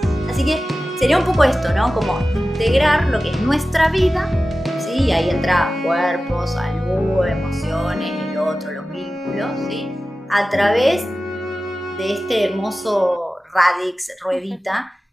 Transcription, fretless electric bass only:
X:1
M:4/4
L:1/16
Q:"Swing 16ths" 1/4=91
K:F#dor
V:1 name="Fretless electric bass" clef=bass
G,,,2 z4 B,,,6 G,,,2 ^E,,,2 | E,,,2 E,,,4- E,,, E,,,4- E,,, z2 =G,,,2 | F,,,2 z4 A,,,6 F,,,2 G,,,2 | z16 |
z16 |]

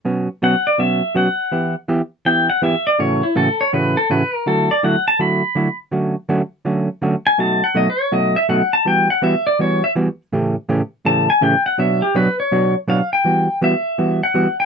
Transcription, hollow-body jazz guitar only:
X:1
M:4/4
L:1/16
Q:"Swing" 1/4=164
K:D
V:1 name="Hollow-body jazz guitar"
[B,,F,B,CF]2 z2 [B,,F,B,CF] z3 [B,,F,B,CF]2 z2 [B,,F,B,CF] z3 | [E,B,EG]2 z2 [E,B,EG] z3 [E,B,EG]2 z2 [E,B,EG] z3 | [A,,C,E,A,CF]2 z2 [A,,C,E,A,CF] z3 [A,,C,E,A,CF]2 z2 [A,,C,E,A,CF] z3 | [D,F,A,EF]2 z2 [D,F,A,EF] z3 [D,F,A,EF]2 z2 [D,F,A,EF] z3 |
[D,F,A,CF]2 z2 [D,F,A,CF] z3 [D,F,A,CF]2 z2 [D,F,A,CF] z3 | [B,,F,A,^DF]2 z2 [B,,F,A,DF] z3 [B,,F,A,DF]2 z2 [B,,F,A,DF] z3 | [E,G,B,F]2 z2 [E,G,B,F] z3 [E,G,B,F]2 z2 [E,G,B,F] z3 | [A,,C,E,A,CG]2 z2 [A,,C,E,A,CG] z3 [A,,C,E,A,CG]2 z2 [A,,C,E,A,CG] z3 |
[B,,F,B,DFc]2 z2 [B,,F,B,DFc] z3 [B,,F,B,DFc]2 z2 [B,,F,B,DFc] z3 | [E,G,B,F]2 z2 [E,G,B,F] z3 [E,G,B,F]2 z2 [E,G,B,F] z3 |]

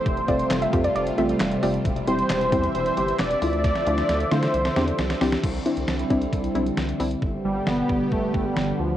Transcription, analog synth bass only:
X:1
M:4/4
L:1/16
Q:1/4=134
K:C
V:1 name="Analog synth bass" clef=bass
F,,,2 F,,,2 F,,,2 F,,2 F,,,2 A,,,2 F,,,2 F,,,2 | E,,,2 E,,,2 E,,,2 E,,2 E,,,2 G,,,2 E,,,2 D,,2- | D,,2 D,,2 D,,2 D,2 C,,2 E,,2 C,,2 C,,2 | C,,2 z C,, C,,2 C,,2 C,,2 B,,,2 C,,2 C,,2 |
G,,,2 G,,,2 G,,,2 G,,,2 G,,,2 G,,,2 G,,,2 D,,2 |]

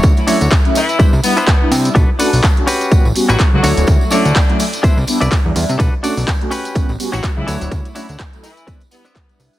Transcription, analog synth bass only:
X:1
M:4/4
L:1/16
Q:"Swing 16ths" 1/4=125
K:D
V:1 name="Analog synth bass" clef=bass
D,, z2 D,, z4 z =C,, z4 =C, z | B,,, z2 B,,, z4 A,,, A,,, z A,,, z C,, D,, D,,, | D,, z2 D,, z4 z =C,, z C,, z E,, E,, =C, | B,,, z2 B,,, z4 A,,, A,,, z A,,, z C,, D,, D,,, |
D,, z2 D,, z8 z2 =C,, z |]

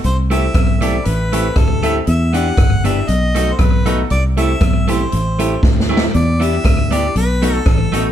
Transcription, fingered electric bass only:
X:1
M:4/4
L:1/8
Q:"Swing" 1/4=118
K:Clyd
V:1 name="Fingered electric bass" clef=bass
C,,2 B,,,2 A,,,2 D,,2 | E,,2 G,,,2 B,,,2 B,,,2 | C,,2 B,,,2 A,,,2 D,,2 | E,,2 D,,2 B,,,2 A,,,2 |]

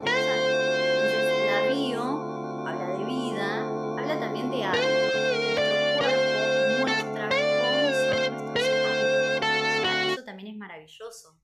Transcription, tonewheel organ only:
X:1
M:12/8
L:1/8
Q:3/8=47
K:Dphr
V:1 name="Tonewheel organ"
[D,A,C^E^F]12 | [D,A,C^F^e]12 |]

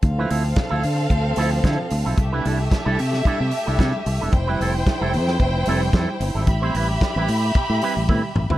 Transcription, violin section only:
X:1
M:4/4
L:1/8
Q:1/4=112
K:Ddor
V:1 name="Violin section"
[CAf]8 | [A,Ge]8 | [Ecg]8 | [Geb]8 |]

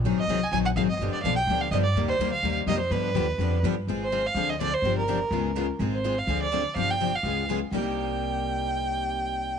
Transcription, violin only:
X:1
M:4/4
L:1/8
Q:"Swing" 1/4=250
K:Cm
V:1 name="Violin"
z e2 a a _g f e | z d f g2 f e d | z c2 f2 z e c | =B6 z2 |
z c2 f2 e d c- | c B6 z | z c2 f2 d3 | f g2 f3 z2 |
g8- | g8 |]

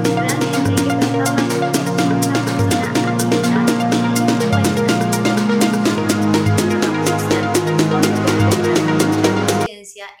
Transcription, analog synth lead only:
X:1
M:4/4
L:1/8
Q:1/4=124
K:Bbphr
V:1 name="Analog synth lead"
E2 D6 | D3 B,3 B,2- | B,2 A,6 | E3 F E3 F |
E3 F E3 F |]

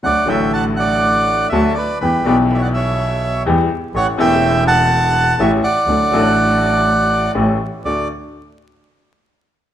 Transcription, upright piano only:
X:1
M:4/4
L:1/8
Q:1/4=124
K:D
V:1 name="Upright piano" clef=bass
[D,,D,F,A,F] [A,,,A,,D,F,A,F]4- [A,,,A,,D,F,A,F] [D,,D,F,A,F] z | [E,,E,G,B,G] [B,,,B,,E,G,B,G]4- [B,,,B,,E,G,B,G] [E,,E,G,B,G] z | [A,,,A,,E,A,CG] [E,,,E,,E,A,CG]4- [E,,,E,,E,A,CG] [A,,,A,,E,A,CG] z | [D,,D,F,A,DA] [A,,,A,,F,A,DA]4- [A,,,A,,F,A,DA] [A,,,A,,E,A,CG] z |
[D,,A,DF] z6 z |]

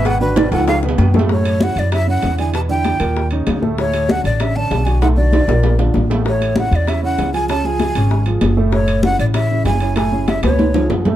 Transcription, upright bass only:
X:1
M:4/4
L:1/8
Q:1/4=194
K:F#m
V:1 name="Upright bass" clef=bass
G,,,3 C,,3 F,,2- | F,,3 F,,3 E,,2- | E,,3 ^D,,3 =D,,2- | D,,3 A,,,3 B,,,2- |
B,,,3 ^A,,,3 =A,,,2- | A,,,3 E,,3 C,,2- | C,,3 G,,,3 F,,,2- | F,,,3 A,,,3 F,,,2- |
F,,,3 C,,3 F,,2 |]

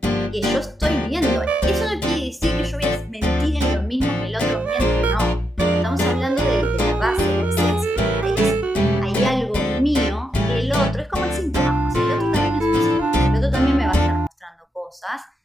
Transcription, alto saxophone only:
X:1
M:4/4
L:1/8
Q:"Swing" 1/4=151
K:Dm
V:1 name="Alto saxophone"
z6 c d | c A z6 | z6 c d | c B z2 d F _A c |
d B _A ^F G B A =A | B G A ^F G2 z2 | z8 | z2 F2 A G F A- |
A F2 z F F F2 |]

